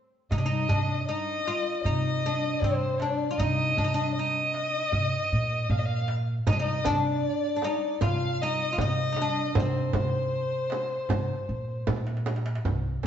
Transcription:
0.31 C3 D#4 D#5, darbuka dum
0.38 D4
0.46 D#4
0.69 C3 D4, darbuka dum
1.07 D#4 D#5
1.46 F4, darbuka tek
1.83 C3 D#4 D#5, darbuka dum
2.26 D4
2.60 C3 C5, darbuka dum
2.64 C4
2.98 D4 D5, darbuka tek
3.19 darbuka ka
3.31 F4
3.37 C3 D#4 D#5, darbuka dum
3.77 C3 D4, darbuka dum
3.84 D#4
3.94 D4
4.15 D#5
4.19 D#4
4.54 darbuka tek
4.92 C3, darbuka dum
5.32 A#2
5.70 A#2 F5, darbuka dum
5.78 D#5
5.85 F5
6.08 darbuka tek
6.28 darbuka ka
6.47 C3 D#4 D#5, darbuka dum, frame drum
6.53 D4
6.59 D#4 D#5
6.85 C3 D4 D5, frame drum, darbuka dum
7.56 D4
7.62 D#4, darbuka tek, frame drum
8.01 C3 F4 F5, frame drum, darbuka dum
8.42 D#4 D#5
8.73 F4
8.78 C3 D#4, frame drum, darbuka dum
8.82 D#5
9.12 D#4, darbuka tek
9.17 frame drum
9.22 D4
9.36 darbuka ka
9.55 C3 C5, darbuka dum, frame drum
9.60 C4
9.93 C3, darbuka dum, frame drum
10.12 darbuka ka
10.32 darbuka ka
10.70 darbuka tek, frame drum
11.09 C3, darbuka dum, frame drum
11.48 A#2, darbuka ka
11.68 darbuka ka
11.87 A#2, darbuka tek, frame drum
11.96 darbuka ka
12.07 darbuka tek
12.17 darbuka ka
12.26 darbuka tek, frame drum
12.36 darbuka ka
12.46 darbuka tek
12.55 darbuka ka
12.65 C2, frame drum, darbuka dum
13.03 frame drum, darbuka dum

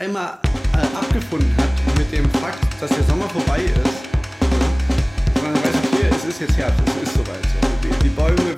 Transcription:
0.44 F1, kick, ride
0.54 snare
0.64 F1, ride
0.74 kick
0.83 snare, ride
0.93 snare
1.02 snare, ride
1.11 kick
1.21 ride
1.31 ride
1.40 C2, ride
1.59 snare, ride
1.77 ride
1.87 snare
1.96 F1, kick, ride
2.15 F1, ride
2.25 kick
2.34 snare, ride
2.43 ride
2.53 ride
2.63 kick
2.71 ride
2.91 snare, ride
3.00 C2
3.09 kick, ride
3.20 snare
3.29 ride
3.38 snare
3.47 F1, kick, ride
3.57 snare
3.66 F1, ride
3.76 kick
3.85 snare, ride
3.95 snare
4.04 ride
4.14 kick
4.24 ride
4.32 ride
4.42 C2, snare, ride
4.51 snare, ride
4.61 snare, ride
4.79 ride
4.90 snare
4.98 F1, kick, ride
5.18 F1, ride
5.27 kick
5.36 snare, ride
5.45 ride
5.55 snare, ride
5.64 snare, ride
5.74 snare, ride
5.83 snare, ride
5.92 snare, ride
6.02 C2
6.11 snare, ride
6.22 snare
6.30 ride
6.49 A#1, kick, ride
6.59 snare
6.68 A#1, ride
6.79 kick
6.87 snare, ride
6.96 snare
7.06 snare, ride
7.15 kick
7.25 ride
7.34 ride
7.43 F1, ride
7.62 snare, ride
7.83 ride
7.91 snare
8.01 A#1, kick, ride
8.19 A#1, ride
8.29 kick
8.37 snare, ride
8.48 ride

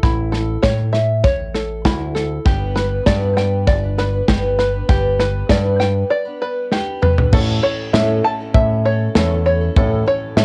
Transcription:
Already playing: A4
0.03 A1 E4, kick, snare
0.32 A4, snare
0.63 A2 C#5, kick, snare
0.93 E5, snare
1.24 A1 C#5, kick, snare
1.55 A4, snare
1.85 D2 E4, kick, snare
2.15 A4, snare
2.45 G1 G3 B3 D4 G4 B4, kick, snare
2.76 G3 B3 D4 B4, snare
3.06 G2 G3 B3 D4 B4 D5, kick, snare
3.37 G3 B3 D4 B4 G5, snare
3.67 G1 D5, kick, snare
3.83 B3 D4 B4
3.98 G3 B3 D4 B4, snare
4.13 B3 D4 B4
4.28 G1 G3 B3 D4 G4 B4, kick, snare
4.59 G3 B3 D4 B4, snare
4.74 B3 D4 B4
4.89 G1 G3 B3 D4 G4 B4, kick, snare
5.19 G3 B3 D4 B4, snare
5.49 G2 G3 B3 D4 B4 D5, kick, snare
5.79 G3 B3 D4 B4 G5, snare
6.10 D5
6.25 B3 D4 B4
6.42 G3 B3 D4 B4
6.71 G3 B3 D4 G4 B4, snare
7.01 G3 B3 D4 B4, mid tom
7.17 B3 D4 B4, floor tom
7.32 A1 A2 A3 C#4 E4 A4 C#5, kick, crash
7.63 A3 C#4 E4 A4 C#5
7.93 A2 A3 C#4 E4 A4 C#5 E5, snare
8.24 A3 C#4 E4 A4 A5
8.40 C#4 E4 A4
8.54 A2 A3 C#4 E4 C#5 E5, kick
8.85 A3 C#4 E4 A4 C#5
9.15 E2 A2 A3 C#4 E4 A4 C#5, snare
9.29 C#4 E4 A4
9.45 A3 C#4 E4 A4 C#5
9.61 C#4 E4 A4
9.76 A1 A2 A3 C#4 E4 A4 C#5, kick
10.06 A3 C#4 E4 A4 C#5
10.37 A2 A3 C#4 E4 A4 C#5 E5, snare

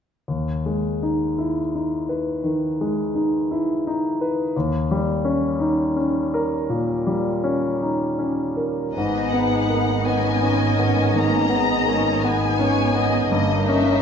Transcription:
0.28 D#2
0.66 G#3
1.03 D#4
1.38 E4
1.75 D#4
2.09 B4
2.44 D#3
2.81 G#3
3.15 D#4
3.51 E4
3.87 D#4
4.21 B4
4.56 D#2
4.91 G3
5.25 C#4
5.60 D#4
5.96 C#4
6.34 A#4
6.69 A#2
7.07 G3
7.44 C#4
7.83 D#4
8.19 C#4
8.57 A#4
8.93 G#1 G#2 B3 D#4 G#4 B4 D#5
8.98 G#2
9.33 B3 F#5
9.69 A#3
10.04 B3 C#4 B4 D#5 G#5
10.42 C#4 B4
10.77 B3 A#4
11.14 D#3 A#3 G#4 D#5 A#5
11.49 G#3 B3
11.86 A#3 C#4
12.23 B3 G#4 B4 G#5
12.60 C#4 C#5
12.95 B3 D#5
13.30 G1 G2 A#3 C#4 D#4 A#4 D#5
13.68 C#4 E5

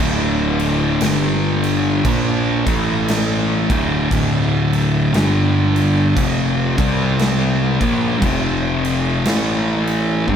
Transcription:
0.00 D1 D2 A2 D3
0.59 crash
1.01 G1 G2 D3 G3, snare, crash
1.64 crash
2.04 A#1 A#2 F3 A#3, kick, crash
2.66 A1 A2 E3 A3, kick, crash
3.08 snare, crash
3.70 D1 D2 A2 D3, kick, crash
4.11 D1 D2 A2 D3, kick, crash
4.73 crash
5.13 G1 G2 D3 G3, snare, crash
5.76 crash
6.16 F1 F2 C3 F3, kick, crash
6.77 C2 C3 G3 C4, kick, crash
7.19 snare, crash
7.81 A#1 A#2 F3 A#3, kick, crash
8.22 F1 F2 C3 F3, kick, crash
8.85 crash
9.25 A1 A2 E3 A3, snare, crash
9.87 crash
10.27 G1 G2 D3 G3, kick

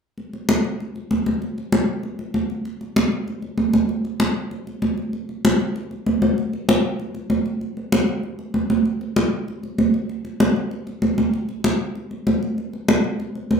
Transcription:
0.18 high conga
0.33 high conga
0.49 high conga
0.64 high conga
0.80 high conga
0.96 high conga
1.11 high conga
1.26 high conga
1.42 high conga
1.58 high conga
1.72 high conga
2.03 high conga
2.19 high conga
2.34 high conga
2.50 high conga
2.65 high conga
2.81 high conga
2.96 high conga
3.12 high conga
3.28 high conga
3.42 high conga
3.58 high conga
3.74 high conga
3.89 high conga
4.05 high conga
4.20 high conga
4.51 high conga
4.67 high conga
4.82 high conga
4.98 high conga
5.13 high conga
5.29 high conga
5.45 high conga
5.60 high conga
5.76 high conga
5.91 high conga
6.06 high conga
6.22 high conga
6.38 high conga
6.53 high conga
6.69 high conga
6.99 high conga
7.15 high conga
7.30 high conga
7.46 high conga
7.61 high conga
7.77 high conga
7.92 high conga
8.08 high conga
8.23 high conga
8.39 high conga
8.54 high conga
8.70 high conga
8.86 high conga
9.01 high conga
9.16 high conga
9.48 high conga
9.63 high conga
9.78 high conga
9.94 high conga
10.09 high conga
10.25 high conga
10.40 high conga
10.56 high conga
10.71 high conga
10.87 high conga
11.02 high conga
11.18 high conga
11.33 high conga
11.49 high conga
11.64 high conga
11.95 high conga
12.11 high conga
12.27 high conga
12.43 high conga
12.58 high conga
12.73 high conga
12.88 high conga
13.04 high conga
13.20 high conga
13.35 high conga
13.51 high conga

